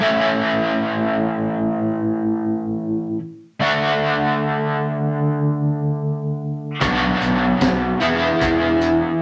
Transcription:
0.01 A2 E3 A3 C#4 E4
3.60 D3 A3 D4 F#4
6.80 B1 B2 F#3 B3 D4 F#4, kick, closed hi-hat
7.21 B1, closed hi-hat
7.61 B1, kick, snare, closed hi-hat
8.01 E1 E3 B3 E4 G#4, closed hi-hat
8.41 E1, kick, closed hi-hat
8.81 closed hi-hat

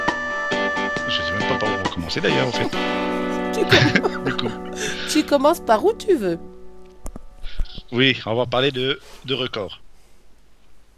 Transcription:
Already playing: D5
0.08 E2, kick, cross-stick, closed hi-hat
0.51 D2 G3 B3 D4, kick, closed hi-hat
0.76 G3 B3 D4, closed hi-hat
0.96 E2, kick, closed hi-hat
1.40 E2 G3 B3 D4, kick, closed hi-hat
1.65 G3 B3 D4, closed hi-hat
1.85 C#2, kick, cross-stick, closed hi-hat
2.29 G3 B3 D4, kick, open hi-hat
2.54 G3 B3 D4, closed hi-hat
2.73 D2 F#3 B3, kick, crash
2.78 D4

